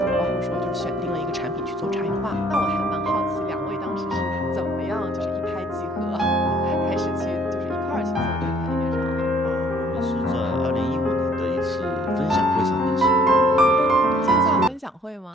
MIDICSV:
0, 0, Header, 1, 2, 480
1, 0, Start_track
1, 0, Tempo, 1030928
1, 9, Time_signature, 4, 2, 24, 8
1, 2889, Tempo, 996678
1, 4329, Tempo, 1065719
1, 5289, Tempo, 1001669
1, 6894, End_track
2, 0, Start_track
2, 0, Title_t, "Grand piano"
2, 0, Program_c, 0, 0
2, 0, Control_c, 0, 64, 127
2, 2, Note_on_c, 0, 35, 39
2, 16, Control_c, 0, 64, 0
2, 32, Note_on_c, 0, 72, 48
2, 59, Note_on_c, 0, 74, 53
2, 68, Note_off_c, 0, 72, 0
2, 95, Control_c, 0, 64, 127
2, 125, Note_on_c, 0, 47, 27
2, 243, Note_on_c, 0, 65, 31
2, 323, Note_off_c, 0, 47, 0
2, 373, Note_on_c, 0, 67, 32
2, 443, Note_off_c, 0, 65, 0
2, 494, Note_on_c, 0, 65, 34
2, 570, Note_off_c, 0, 67, 0
2, 616, Note_on_c, 0, 67, 32
2, 691, Note_off_c, 0, 65, 0
2, 737, Note_on_c, 0, 65, 29
2, 811, Note_off_c, 0, 67, 0
2, 852, Note_on_c, 0, 55, 31
2, 930, Note_off_c, 0, 65, 0
2, 957, Note_off_c, 0, 35, 0
2, 968, Note_on_c, 0, 36, 39
2, 975, Note_off_c, 0, 55, 0
2, 988, Control_c, 0, 64, 0
2, 1073, Control_c, 0, 64, 127
2, 1078, Note_on_c, 0, 43, 31
2, 1181, Note_on_c, 0, 86, 69
2, 1193, Note_on_c, 0, 63, 33
2, 1208, Note_off_c, 0, 74, 0
2, 1275, Note_off_c, 0, 43, 0
2, 1314, Note_on_c, 0, 67, 36
2, 1392, Note_off_c, 0, 63, 0
2, 1424, Note_on_c, 0, 84, 58
2, 1433, Note_off_c, 0, 86, 0
2, 1434, Note_on_c, 0, 63, 36
2, 1512, Note_off_c, 0, 67, 0
2, 1561, Note_on_c, 0, 67, 31
2, 1631, Note_off_c, 0, 63, 0
2, 1681, Note_on_c, 0, 63, 34
2, 1755, Note_off_c, 0, 67, 0
2, 1800, Note_on_c, 0, 55, 31
2, 1876, Note_off_c, 0, 63, 0
2, 1903, Note_off_c, 0, 36, 0
2, 1914, Note_on_c, 0, 82, 62
2, 1915, Note_off_c, 0, 84, 0
2, 1919, Note_on_c, 0, 41, 34
2, 1924, Note_off_c, 0, 55, 0
2, 1934, Control_c, 0, 64, 0
2, 2000, Control_c, 0, 64, 127
2, 2052, Note_on_c, 0, 48, 27
2, 2166, Note_on_c, 0, 63, 34
2, 2247, Note_off_c, 0, 48, 0
2, 2288, Note_on_c, 0, 68, 35
2, 2364, Note_off_c, 0, 63, 0
2, 2413, Note_on_c, 0, 75, 36
2, 2484, Note_off_c, 0, 68, 0
2, 2530, Note_on_c, 0, 68, 37
2, 2605, Note_off_c, 0, 75, 0
2, 2651, Note_on_c, 0, 65, 30
2, 2722, Note_off_c, 0, 68, 0
2, 2775, Note_on_c, 0, 56, 36
2, 2842, Note_off_c, 0, 65, 0
2, 2868, Note_off_c, 0, 41, 0
2, 2884, Note_off_c, 0, 82, 0
2, 2884, Note_on_c, 0, 80, 70
2, 2894, Note_on_c, 0, 41, 36
2, 2965, Note_off_c, 0, 56, 0
2, 3009, Note_on_c, 0, 48, 35
2, 3138, Note_on_c, 0, 63, 40
2, 3204, Note_off_c, 0, 48, 0
2, 3253, Note_on_c, 0, 68, 38
2, 3327, Note_off_c, 0, 63, 0
2, 3369, Note_on_c, 0, 75, 43
2, 3444, Note_off_c, 0, 68, 0
2, 3491, Note_on_c, 0, 68, 32
2, 3561, Note_off_c, 0, 75, 0
2, 3608, Note_on_c, 0, 65, 39
2, 3681, Note_off_c, 0, 68, 0
2, 3721, Note_on_c, 0, 56, 36
2, 3798, Note_off_c, 0, 65, 0
2, 3827, Note_on_c, 0, 79, 65
2, 3828, Note_off_c, 0, 41, 0
2, 3836, Note_on_c, 0, 40, 42
2, 3842, Note_off_c, 0, 56, 0
2, 3843, Note_off_c, 0, 80, 0
2, 3854, Control_c, 0, 64, 0
2, 3939, Control_c, 0, 64, 127
2, 3954, Note_on_c, 0, 52, 31
2, 4078, Note_on_c, 0, 60, 37
2, 4152, Note_off_c, 0, 52, 0
2, 4198, Note_on_c, 0, 70, 38
2, 4277, Note_off_c, 0, 60, 0
2, 4323, Note_on_c, 0, 72, 38
2, 4397, Note_off_c, 0, 70, 0
2, 4444, Note_on_c, 0, 70, 40
2, 4515, Note_off_c, 0, 72, 0
2, 4556, Note_on_c, 0, 67, 35
2, 4636, Note_off_c, 0, 70, 0
2, 4676, Note_on_c, 0, 58, 36
2, 4754, Note_off_c, 0, 67, 0
2, 4785, Note_off_c, 0, 40, 0
2, 4799, Note_on_c, 0, 41, 44
2, 4803, Note_off_c, 0, 58, 0
2, 4815, Control_c, 0, 64, 0
2, 4879, Control_c, 0, 64, 127
2, 4922, Note_on_c, 0, 48, 41
2, 5040, Note_on_c, 0, 60, 42
2, 5043, Note_off_c, 0, 79, 0
2, 5121, Note_off_c, 0, 48, 0
2, 5166, Note_on_c, 0, 68, 43
2, 5238, Note_off_c, 0, 60, 0
2, 5288, Note_on_c, 0, 72, 43
2, 5361, Note_off_c, 0, 68, 0
2, 5408, Note_on_c, 0, 68, 42
2, 5485, Note_off_c, 0, 72, 0
2, 5528, Note_on_c, 0, 65, 41
2, 5602, Note_off_c, 0, 68, 0
2, 5647, Note_on_c, 0, 56, 42
2, 5721, Note_off_c, 0, 65, 0
2, 5747, Note_off_c, 0, 41, 0
2, 5756, Note_on_c, 0, 81, 82
2, 5765, Note_on_c, 0, 42, 51
2, 5768, Note_off_c, 0, 56, 0
2, 5779, Control_c, 0, 64, 0
2, 5844, Control_c, 0, 64, 127
2, 5877, Note_on_c, 0, 54, 40
2, 5991, Note_on_c, 0, 60, 45
2, 6071, Note_off_c, 0, 54, 0
2, 6097, Note_on_c, 0, 83, 81
2, 6111, Note_on_c, 0, 69, 46
2, 6116, Note_off_c, 0, 81, 0
2, 6186, Note_off_c, 0, 60, 0
2, 6219, Note_on_c, 0, 84, 85
2, 6227, Note_off_c, 0, 83, 0
2, 6229, Note_on_c, 0, 72, 49
2, 6304, Note_off_c, 0, 69, 0
2, 6338, Note_on_c, 0, 69, 46
2, 6370, Note_on_c, 0, 86, 94
2, 6387, Note_off_c, 0, 84, 0
2, 6423, Note_off_c, 0, 72, 0
2, 6464, Note_on_c, 0, 62, 44
2, 6521, Note_on_c, 0, 84, 84
2, 6540, Note_off_c, 0, 69, 0
2, 6545, Note_off_c, 0, 86, 0
2, 6589, Note_on_c, 0, 57, 42
2, 6667, Note_off_c, 0, 62, 0
2, 6700, Note_off_c, 0, 42, 0
2, 6703, Note_on_c, 0, 83, 84
2, 6705, Note_off_c, 0, 84, 0
2, 6707, Note_on_c, 0, 42, 47
2, 6793, Note_off_c, 0, 57, 0
2, 6841, Note_on_c, 0, 54, 47
2, 6868, Note_on_c, 0, 81, 91
2, 6880, Note_off_c, 0, 83, 0
2, 6894, Note_off_c, 0, 42, 0
2, 6894, Note_off_c, 0, 54, 0
2, 6894, Note_off_c, 0, 81, 0
2, 6894, End_track
0, 0, End_of_file